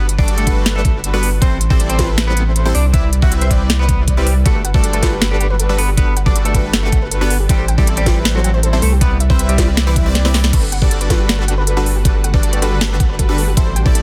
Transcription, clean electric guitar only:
0.19 D4 D5
0.38 A3 A4
0.75 A3 A4
1.13 B3 B4
1.41 C4 C5
1.70 C4 C5
1.89 C4 C5
2.27 B3 B4
2.75 D4 D5
2.94 E4 E5
3.22 F#4 F#5
3.41 C4 C5
3.79 B3 B4
4.18 G3 G4
4.46 A3 A4
4.74 A3 A4
4.93 A3 A4
5.31 G3 G4
5.78 B3 B4
5.97 B3 B4
6.26 D4 D5
6.45 A3 A4
6.83 A3 A4
7.21 B3 B4
7.49 G3 G4
7.78 G3 G4
7.97 G3 G4
8.35 F#3 F#4
8.82 A3 A4
9.01 B3 B4
9.30 C4 C5
9.49 G3 G4
9.87 E3 E4
10.25 C3 C4

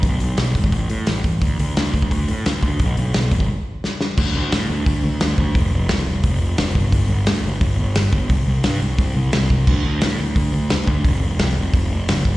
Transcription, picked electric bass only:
0.03 B1
0.21 B1
0.38 B1
0.55 G#1
0.72 A1
0.90 A2
1.08 A1
1.25 A1
1.42 D2
1.60 D2
1.77 D2
1.94 D2
2.11 D2
2.29 A2
2.47 D2
2.63 D2
2.80 B1
2.98 B1
3.15 B1
3.32 G#1
4.18 D2
4.36 D2
4.53 A2
4.70 D2
4.86 D2
5.04 D2
5.22 D2
5.38 D2
5.55 F1
5.74 F1
5.90 C2
6.07 F1
6.24 F1
6.41 F1
6.58 F1
6.75 G1
6.92 G1
7.09 G1
7.27 D2
7.44 G1
7.61 G1
7.79 G1
7.96 G1
8.13 G1
8.30 C2
8.47 C2
8.64 G2
8.81 C2
8.99 C2
9.16 C2
9.33 C2
9.50 C2
9.67 D2
9.85 D2
10.02 A2
10.19 D2
10.36 D2
10.53 D2
10.72 D2
10.88 D2
11.05 F1
11.22 F1
11.40 C2
11.57 F1
11.73 F1
11.91 F1
12.09 F#1
12.25 G1

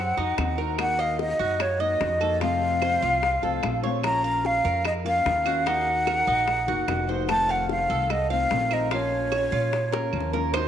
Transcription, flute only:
Already playing: F#5
0.81 F#5
1.00 F5
1.21 D#5
1.61 C#5
1.80 D#5
2.42 F5
4.05 A#5
4.46 F5
4.87 D#5
5.07 F5
5.68 F#5
7.30 A5
7.51 F#5
7.71 F5
8.11 D#5
8.31 F5
8.73 D#5
8.94 C#5

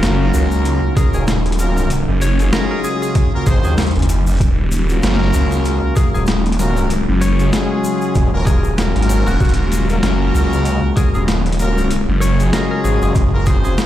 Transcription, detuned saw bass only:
0.03 F#1
0.34 C#2
1.14 D#1
2.08 F#1
3.47 G#1
3.64 D#2
3.96 F#1
4.40 D#1
5.03 F#1
5.34 C#2
6.14 D#1
7.08 F#1
8.15 D#1
8.34 D#1
8.96 G#1
9.27 D#1
9.40 D#1
10.03 F#1
10.34 C#2
11.15 D#1
12.08 F#1
12.84 G#1
13.02 F#1
13.33 F#1

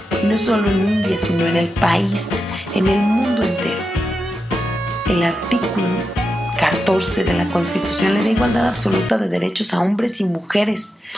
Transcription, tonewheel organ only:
0.46 A#3 C#4 D#4 F#4
2.11 G#3 C#4 D4 F4
2.66 G#3 C#4 D4 F4
5.41 F#3 A#3 C#4 F4
6.16 G#3 C#4 D4 F4
8.37 F#3 A#3 C#4 D#4 F4

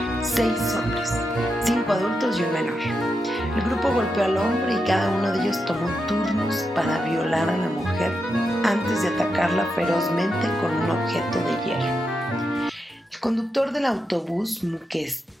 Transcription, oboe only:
Already playing: F#4
0.21 D#4
0.33 F4
1.36 F#4
1.50 G#4
1.76 A#4
1.87 G#4
2.01 A#4
2.27 B4
2.38 C#5
2.52 B4
2.77 A#4
2.89 G#4
3.01 A#4
3.27 B4
3.39 A#4
3.50 G#4
3.77 A#4
3.89 B4
4.00 C#5
4.27 D#5
4.40 A#4
4.52 C#5
4.78 D#5
4.89 C#5
5.01 D#5
5.27 F5
5.38 F#5
5.50 F5
5.76 D#5
5.87 C#5
5.99 D#5
6.26 E5
6.38 D#5
6.49 C#5
6.75 D#5
6.86 F5
6.98 F#5
7.25 G#5
7.86 G#4
7.97 A#4
8.23 B4
8.34 C#5
8.47 B4
8.73 A#4
8.84 B4
8.96 C#5
9.22 D#5
9.33 A#4
9.45 C#5
9.71 D#5
9.82 F5
9.94 D#5
10.20 C#5
10.31 F#4
10.44 G#4
10.69 A#4
10.80 A4
10.94 A#4
11.20 C5
11.31 D5
11.44 C5
11.70 A#4
11.81 A4
12.07 G4
12.31 F4

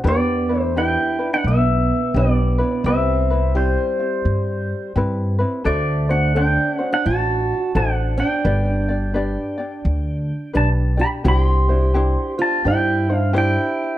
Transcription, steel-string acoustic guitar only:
0.07 B3
0.55 A3
0.77 E4
1.34 D4
1.48 B3
2.16 B3
2.86 C4
3.55 G3
5.67 A3
6.11 D4
6.36 D4
6.75 C#4
6.93 D4
7.06 F#4
7.75 D4
8.18 D4
10.55 D4
10.99 G4
11.25 F#4
11.36 G4
12.39 F4
12.66 E4
13.14 D4
13.36 E4

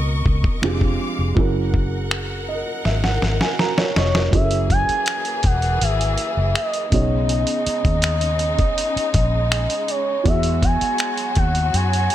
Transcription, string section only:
Already playing: A#4 D#5 C#6
0.62 G#3 F5 D6
1.37 A#4 F#5
4.33 E3 A#3 G#4
6.92 C#3 G#3 D#4
10.26 F#3 F#4

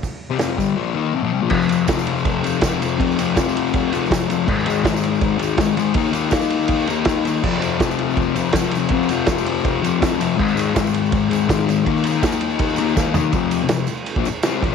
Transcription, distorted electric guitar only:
0.30 C3 G3
0.38 F2 C3 F3
0.58 G2 D3 G3
0.76 A#2 F3 A#3
0.95 D#3 A#3 D#4
1.14 F2 C3
1.23 A#2 F3
1.32 C3 G3
1.41 A#2 F3
1.49 F2 C3 F3
1.67 C3 F3
1.87 F2 C3 F3
2.43 C3 F3
2.61 F2 C3 F3
2.80 C3 F3
2.98 F2 C3 F3
3.17 C3 F3
3.36 F2 C3 F3
3.92 C3 F3
4.10 F2 C3 F3
4.29 C3 F3
4.48 G#2 D#3 G#3
4.67 D#3 G#3
4.84 G#2 D#3 G#3
5.38 D#3 G#3
5.57 G#2 D#3 G#3
5.76 D#3 G#3
5.94 D#3 A#3 D#4
6.11 A#3 D#4
6.31 D#3 A#3 D#4
6.88 A#3 D#4
7.05 D#3 A#3 D#4
7.25 A#3 D#4
7.43 F2 C3 F3
7.59 C3 F3
7.79 F2 C3 F3
8.35 C3 F3
8.54 F2 C3 F3
8.73 C3 F3
8.90 F2 C3 F3
9.11 C3 F3
9.29 F2 C3 F3
9.83 C3 F3
9.99 F2 C3 F3
10.19 C3 F3
10.36 G#2 D#3 G#3
10.55 D#3 G#3
10.75 G#2 D#3 G#3
11.29 D#3 G#3
11.49 G#2 D#3 G#3
11.67 D#3 G#3
11.84 D#3 A#3 D#4
12.05 A#3 D#4
12.23 D#3 A#3 D#4
12.78 A#3 D#4
12.95 D#3 A#3 D#4
13.14 A#3 D#4
13.33 F2 C3 F3
13.62 F2 C3
13.70 F2 C3
14.17 A#2 F3
14.28 muted distorted electric guitar stroke
14.45 C3 G3 C4
14.65 A#2 F3

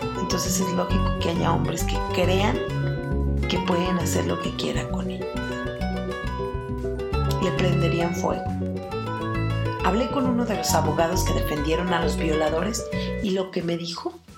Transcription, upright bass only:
0.02 B1
0.31 B2
0.46 B1
0.90 F#1
1.19 F#2
1.34 F#1
1.79 G1
2.08 G2
2.23 G1
2.67 C#2
3.11 C#2
3.55 F#2
3.85 F#3
4.00 F#2
4.45 B1
4.74 B2
4.90 B1
5.34 B1
5.64 B2
5.79 B1
6.24 B1
6.54 B2
6.69 B1
7.12 C#2
7.57 C#2
8.01 F#2
8.30 F#3
8.46 F#2
8.91 A1
9.20 A2
9.35 A1
9.80 B1
10.10 B2
10.25 B1
10.69 F#1
11.00 F#2
11.15 F#1
11.58 B1
11.89 B2
12.02 B1
12.48 B1
12.93 B1

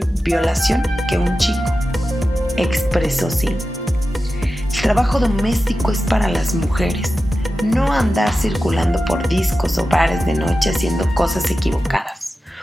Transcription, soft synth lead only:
0.31 F5
0.59 G5
0.86 G5
1.41 F5
1.96 C5
2.03 F5
2.10 C5
8.84 F5
9.94 G5
10.36 G5
10.70 C6
10.77 A#5

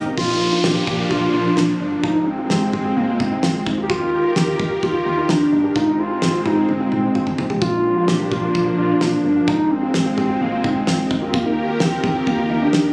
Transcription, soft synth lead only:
0.17 F4
0.64 G4
1.10 F4
1.33 F4
1.57 D4
1.80 D4
2.03 D#4
2.26 C4
2.50 C4
2.73 C4
2.96 A#3
3.20 C4
3.83 G4
3.89 F4
4.36 G4
4.83 F4
5.06 F4
5.29 D4
5.76 D#4
5.99 F4
6.46 D#4
6.69 C4
6.92 C4
7.62 F4
8.08 G4
8.31 F4
8.78 F4
9.01 D4
9.24 D4
9.48 D#4
9.71 C4
10.17 C4
10.41 A#3
10.64 C4
11.27 C4
11.34 A#3
11.80 C4
12.27 A#3
12.62 D4

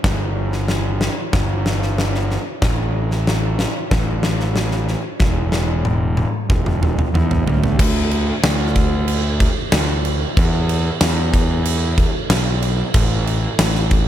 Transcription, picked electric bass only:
0.04 G1
1.33 G1
2.62 A1
3.91 A1
5.20 E1
6.49 E1
7.14 E2
7.46 D2
7.79 D2
8.43 D2
9.73 D2
10.37 E2
11.01 E2
12.30 B1
12.94 A1
13.59 A1

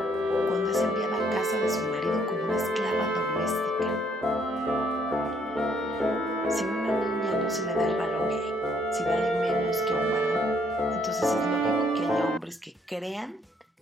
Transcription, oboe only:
Already playing: E5
0.75 D5
1.19 C5
1.62 D5
2.49 C5
3.36 D5
3.78 C5
4.22 E5
4.68 D5
5.13 A4
5.57 A#4
6.00 A4
6.45 C#5
6.89 A4
7.33 E5
7.76 D5
8.64 F5
9.50 E5
9.93 D5
10.36 F5
10.79 E5
11.23 D5
12.09 C5

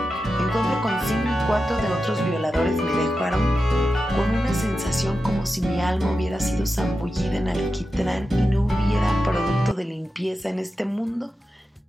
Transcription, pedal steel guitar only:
Already playing: D5
0.11 C#5 E5
0.24 B4 D5
0.49 C#5 E5
0.88 D5 F#5
1.01 E5 G5
1.26 F#5 A5
2.54 G#4 B4
2.79 B4 D5
3.17 C#5 E5
3.31 B4 D5
3.56 C#5 E5
3.95 D5 F#5
4.08 E5 G5
4.34 E5 G5
8.70 E4 A4
8.95 A4 C#5
9.32 B4 D5

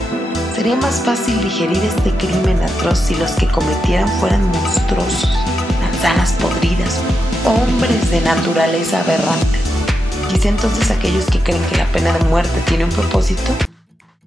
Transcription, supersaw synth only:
0.12 B3 E4 G4 B4 E5
0.35 B3 E4 G4 B4 G5
0.58 B3 E4 G4 B4 E5
0.81 B3 E4 G4 B4 G5
1.05 B3 E4 G4 B4 E5
1.28 B3 E4 G4 B4 F#5
1.51 B3 E4 G4 B4 E5
1.75 B3 E4 G4 B4 E5
1.98 A3 D4 F#4 A4 D5
2.21 A3 D4 F#4 A4 F#5
2.44 A3 D4 F#4 A4 D5
2.68 A3 D4 F#4 A4 F#5
2.91 A3 D4 F#4 A4 D5
3.14 A3 D4 F#4 A4 E5
3.37 A3 D4 F#4 A4 D5
3.61 A3 D4 F#4 A4 D5
3.84 B3 E4 G4 B4 E5
4.07 B3 E4 G4 B4 G5
4.30 B3 E4 G4 B4 E5
4.54 B3 E4 G4 B4 G5
4.77 B3 E4 G4 B4 E5
5.00 B3 E4 G4 B4 F#5
5.23 B3 E4 G4 B4 E5
5.47 B3 E4 G4 B4 E5
5.70 C4 E4 A4 C5 E5
5.93 C4 E4 A4 C5 G5
6.16 C4 E4 A4 C5 E5
6.40 C4 E4 A4 C5 G5
6.63 C4 E4 A4 C5 E5
6.86 C4 E4 A4 C5 F#5
7.09 C4 E4 A4 C5 E5
7.33 C4 E4 A4 C5 E5
7.56 B3 E4 G4 B4 E5
7.79 B3 E4 G4 B4 G5
8.02 B3 E4 G4 B4 E5
8.26 B3 E4 G4 B4 G5
9.42 A3 D4 F#4 A4 D5
9.65 A3 D4 F#4 A4 F#5
9.88 A3 D4 F#4 A4 D5
10.12 A3 D4 F#4 A4 F#5
10.35 A3 D4 F#4 A4 D5
10.58 A3 D4 F#4 A4 E5
10.82 A3 D4 F#4 A4 D5
11.05 A3 D4 F#4 A4 D5
11.28 B3 E4 G4 B4 E5
11.51 B3 E4 G4 B4 G5
11.75 B3 E4 G4 B4 E5
11.98 B3 E4 G4 B4 G5
12.21 B3 E4 G4 B4 E5
12.44 B3 E4 G4 B4 F#5
12.68 B3 E4 G4 B4 E5
12.91 B3 E4 G4 B4 E5
13.14 C4 E4 A4 C5 E5
13.37 C4 E4 A4 C5 G5
13.61 C4 E4 A4 C5 E5

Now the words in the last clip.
Sería más fácil digerir este crimen atroz si los que cometieran fueran monstruosos, manzanas podridas, hombres de naturaleza aberrante. Quizá entonces aquellos que creen que la pena de muerte tiene un propósito,